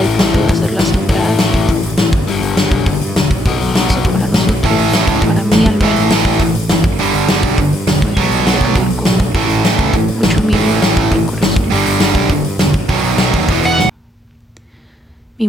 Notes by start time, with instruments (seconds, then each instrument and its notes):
Already playing: overdriven electric guitar A2 E3 A3
0.04 picked electric bass A1, open hi-hat
0.19 picked electric bass A1, overdriven electric guitar A2 E3 A3, snare, open hi-hat
0.34 picked electric bass C#2, kick, open hi-hat
0.48 picked electric bass A1, overdriven electric guitar A2 E3, kick, open hi-hat
0.63 picked electric bass A2, open hi-hat
0.79 picked electric bass G1, overdriven electric guitar A2 E3, snare, open hi-hat
0.93 picked electric bass G2, kick, open hi-hat
1.08 picked electric bass A1, overdriven electric guitar A2 E3 A3, kick, open hi-hat
1.24 picked electric bass A1, open hi-hat
1.38 picked electric bass A1, overdriven electric guitar A2 E3 A3, snare, open hi-hat
1.53 picked electric bass A1, kick, open hi-hat
1.69 picked electric bass A1, overdriven electric guitar A2 E3, kick, open hi-hat
1.83 picked electric bass A1, open hi-hat
1.97 picked electric bass A1, overdriven electric guitar A2 E3, snare, open hi-hat
2.12 picked electric bass G1, kick, open hi-hat
2.27 picked electric bass G1, overdriven electric guitar G2 D3 G3, open hi-hat
2.42 picked electric bass G1, open hi-hat
2.56 picked electric bass G1, overdriven electric guitar G2 D3 G3, snare, open hi-hat
2.71 picked electric bass B1, kick, open hi-hat
2.86 picked electric bass G1, overdriven electric guitar G2 D3, kick, open hi-hat
3.01 picked electric bass G2, open hi-hat
3.16 picked electric bass E1, overdriven electric guitar G2 D3, snare, open hi-hat
3.30 picked electric bass A#1, kick, open hi-hat
3.45 picked electric bass B1, overdriven electric guitar B2 F#3 B3, kick, open hi-hat
3.60 picked electric bass B1, open hi-hat
3.74 picked electric bass B1, overdriven electric guitar B2 F#3 B3, snare, open hi-hat
3.90 picked electric bass B1, kick, open hi-hat
4.05 picked electric bass B1, overdriven electric guitar B2 F#3, kick, open hi-hat
4.19 picked electric bass B1, open hi-hat
4.31 picked electric bass A1, overdriven electric guitar B2 F#3, snare, open hi-hat
4.49 picked electric bass B1, kick, open hi-hat
4.63 picked electric bass A1, overdriven electric guitar A2 E3 A3, kick, open hi-hat
4.77 picked electric bass A1, open hi-hat
4.92 picked electric bass A1, overdriven electric guitar A2 E3 A3, snare, open hi-hat
5.07 picked electric bass C#2, kick, open hi-hat
5.21 picked electric bass A1, overdriven electric guitar A2 E3, kick, open hi-hat
5.36 picked electric bass A2, open hi-hat
5.51 picked electric bass G1, overdriven electric guitar A2 E3, snare, open hi-hat
5.66 picked electric bass G2, kick, open hi-hat
5.80 picked electric bass A1, overdriven electric guitar A2 E3 A3, kick, open hi-hat
5.96 picked electric bass A1, open hi-hat
6.10 picked electric bass A1, overdriven electric guitar A2 E3 A3, snare, open hi-hat
6.25 picked electric bass A1, kick, open hi-hat
6.39 picked electric bass A1, overdriven electric guitar A2 E3, kick, open hi-hat
6.55 picked electric bass A1, open hi-hat
6.69 picked electric bass G1, overdriven electric guitar A2 E3, snare, open hi-hat
6.84 picked electric bass G1, kick, open hi-hat
6.99 picked electric bass G1, overdriven electric guitar G2 D3 G3, open hi-hat
7.14 picked electric bass G1, open hi-hat
7.28 picked electric bass G1, overdriven electric guitar G2 D3 G3, snare, open hi-hat
7.43 picked electric bass B1, kick, open hi-hat
7.57 picked electric bass G1, overdriven electric guitar G2 D3, kick, open hi-hat
7.73 picked electric bass G2, open hi-hat
7.87 picked electric bass E1, overdriven electric guitar G2 D3, snare, open hi-hat
8.02 picked electric bass A1, kick, open hi-hat
8.16 picked electric bass B1, overdriven electric guitar B2 F#3 B3, kick, open hi-hat
8.31 picked electric bass B1, open hi-hat
8.46 picked electric bass B1, overdriven electric guitar B2 F#3 B3, snare, open hi-hat
8.61 picked electric bass B1, kick, open hi-hat
8.75 picked electric bass B1, overdriven electric guitar B2 F#3, kick, open hi-hat
8.90 picked electric bass B1, open hi-hat
9.05 picked electric bass A1, overdriven electric guitar B2 F#3, snare, open hi-hat
9.19 picked electric bass B1, kick, open hi-hat
9.34 picked electric bass A1, overdriven electric guitar A2 E3 A3, kick, open hi-hat
9.49 picked electric bass A1, open hi-hat
9.64 picked electric bass A1, overdriven electric guitar A2 E3 A3, snare, open hi-hat
9.79 picked electric bass C#2, kick, open hi-hat
9.93 picked electric bass A1, overdriven electric guitar A2 E3, kick, open hi-hat
10.08 picked electric bass A2, open hi-hat
10.23 picked electric bass G1, overdriven electric guitar A2 E3, snare, open hi-hat
10.38 picked electric bass G2, kick, open hi-hat
10.53 picked electric bass A1, overdriven electric guitar A2 E3 A3, kick, open hi-hat
10.68 picked electric bass A1, open hi-hat
10.82 picked electric bass A1, overdriven electric guitar A2 E3 A3, snare, open hi-hat
10.96 picked electric bass A1, kick, open hi-hat
11.11 picked electric bass A1, overdriven electric guitar A2 E3, kick, open hi-hat
11.26 picked electric bass A1, open hi-hat
11.42 picked electric bass G1, overdriven electric guitar A2 E3, snare, open hi-hat
11.55 picked electric bass G1, kick, open hi-hat
11.72 picked electric bass G1, overdriven electric guitar G2 D3 G3, open hi-hat
11.86 picked electric bass G1, open hi-hat
11.99 picked electric bass G1, overdriven electric guitar G2 D3 G3, snare, open hi-hat
12.14 picked electric bass B1, kick, open hi-hat
12.29 picked electric bass G1, overdriven electric guitar G2 D3, kick, open hi-hat
12.43 picked electric bass G2, open hi-hat
12.58 picked electric bass E1, overdriven electric guitar G2 D3, snare, open hi-hat
12.73 picked electric bass A1, kick, open hi-hat
12.88 picked electric bass B1, overdriven electric guitar B2 F#3 B3, distorted electric guitar D#3, kick, open hi-hat
13.03 picked electric bass B1, open hi-hat
13.17 picked electric bass B1, overdriven electric guitar B2, distorted electric guitar D#3, snare, open hi-hat
13.21 overdriven electric guitar F#3 B3
13.33 picked electric bass D#2, kick, open hi-hat
13.48 picked electric bass E1, overdriven electric guitar E2 B2 E3, distorted electric guitar G#3 B3, kick, open hi-hat
13.63 picked electric bass E1, lead electric guitar F#5, open hi-hat
13.78 picked electric bass D2, overdriven electric guitar E2 B2, distorted electric guitar E3 G#3, snare